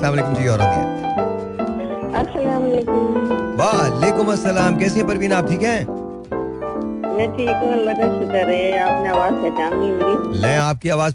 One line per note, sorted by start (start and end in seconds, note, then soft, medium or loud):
0.00 0.20 E3 medium
0.00 0.21 B3 soft
0.00 0.21 C4 soft
0.00 0.21 D4 medium
0.00 0.29 E4 medium
0.00 0.19 G4 medium
0.00 0.19 B4 medium
0.00 0.15 D5 medium
0.18 1.01 G4 medium
0.18 0.61 B4 medium
0.18 0.60 E5 loud
0.32 0.70 G1 medium
0.32 0.70 B2 medium
0.60 1.14 B4 medium
0.60 1.14 E5 medium
0.60 1.01 G5 loud
0.75 1.05 E3 medium
0.75 1.05 B3 soft
0.75 1.06 C4 soft
0.75 1.06 D4 medium
1.04 1.18 G5 medium
1.17 1.54 G2 medium
1.17 1.99 A4 medium
1.17 1.89 A#4 medium
1.17 1.58 E5 medium
1.59 1.90 G3 medium
1.59 1.90 A3 soft
1.59 1.90 A#3 soft
1.59 1.90 F4 medium
1.59 1.78 E5 medium
1.79 1.89 C#5 medium
1.90 2.71 G4 medium
1.90 2.71 A#4 medium
1.90 2.41 D5 medium
2.02 2.39 C2 medium
2.44 2.75 E3 medium
2.44 2.75 A#3 medium
2.44 2.75 C4 soft
2.44 2.75 D4 medium
2.87 3.24 F2 medium
2.87 3.25 A3 medium
2.87 3.70 C4 medium
2.87 3.29 E4 medium
2.87 3.18 A4 medium
3.16 3.29 B4 medium
3.30 3.60 F3 medium
3.30 3.60 G3 medium
3.30 3.61 A3 soft
3.30 3.61 E4 medium
3.30 3.60 B4 medium
3.59 3.72 C5 medium
3.72 4.10 C2 medium
3.72 4.10 E3 medium
3.72 4.00 G4 medium
3.72 4.01 A4 medium
3.72 3.89 D5 medium
3.91 4.01 D5 medium
4.02 4.55 G4 medium
4.02 4.55 A4 medium
4.02 4.42 E5 loud
4.15 4.46 F3 medium
4.15 4.46 G3 medium
4.15 4.46 A3 medium
4.15 4.46 E4 medium
4.45 4.59 E5 medium
4.58 4.95 D2 medium
4.58 4.96 D3 medium
4.58 5.01 E4 medium
4.58 5.29 F4 medium
4.58 5.27 C5 medium
5.01 5.32 F3 medium
5.01 5.32 C4 soft
5.01 5.29 D4 soft
5.01 5.32 E4 medium
5.30 6.14 D4 medium
5.30 5.87 F4 medium
5.30 5.84 B4 medium
5.44 5.82 G2 medium
5.44 5.82 B3 medium
5.88 6.19 G3 medium
5.88 6.19 B3 soft
5.88 6.19 F4 medium
6.31 6.69 C2 medium
6.31 6.74 E4 medium
6.31 6.61 A4 medium
6.31 6.39 C5 medium
6.61 7.04 G4 medium
6.61 7.04 A4 medium
6.61 7.02 D5 medium
6.74 7.05 A3 medium
6.74 7.06 C4 soft
6.74 7.06 D4 soft
6.74 7.06 E4 medium
7.04 7.86 G4 medium
7.04 7.86 A4 medium
7.04 7.44 E5 medium
7.19 7.56 G1 medium
7.47 8.00 D5 medium
7.47 8.00 E5 medium
7.47 7.87 G5 loud
7.60 7.91 A3 medium
7.60 7.91 C4 medium
7.60 7.91 D4 medium
7.60 7.91 E4 medium
7.88 8.02 G5 medium
8.02 8.40 G2 medium
8.02 8.40 G3 medium
8.02 8.84 A#4 medium
8.02 8.32 E5 loud
8.30 8.35 F5 medium
8.43 8.75 G3 medium
8.43 8.76 A#3 soft
8.43 8.76 F4 medium
8.43 8.74 F5 loud
8.72 8.87 G5 loud
8.86 9.25 C2 medium
8.86 9.14 C#5 medium
8.86 9.15 E5 medium
8.86 9.14 G#5 loud
9.14 9.68 C#5 medium
9.14 9.69 E5 medium
9.14 9.55 A#5 loud
9.30 9.60 A#3 medium
9.30 9.60 C4 medium
9.30 9.60 C#4 soft
9.30 9.60 E4 medium
9.56 9.70 A#5 medium
9.72 10.10 F2 medium
9.72 10.15 E4 medium
9.72 10.01 A4 medium
9.72 10.02 C5 medium
10.00 10.43 G4 medium
10.00 10.43 A4 medium
10.00 10.41 D5 loud
10.15 10.45 F3 medium
10.15 10.45 G3 soft
10.15 10.46 A3 medium
10.15 10.46 B3 medium
10.15 10.46 E4 medium
10.43 10.61 G4 medium
10.43 10.61 A4 medium
10.43 10.61 E5 loud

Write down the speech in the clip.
सलाम जी योर ऑन द एयर वालेकुम अस्सलाम कैसी हैं परवीन आप ठीक हैं? मैं ठीक हूँ अल्लाह का शुक्र है आपने आवाज़ पहचान ली मेरी। ले आपकी आवाज़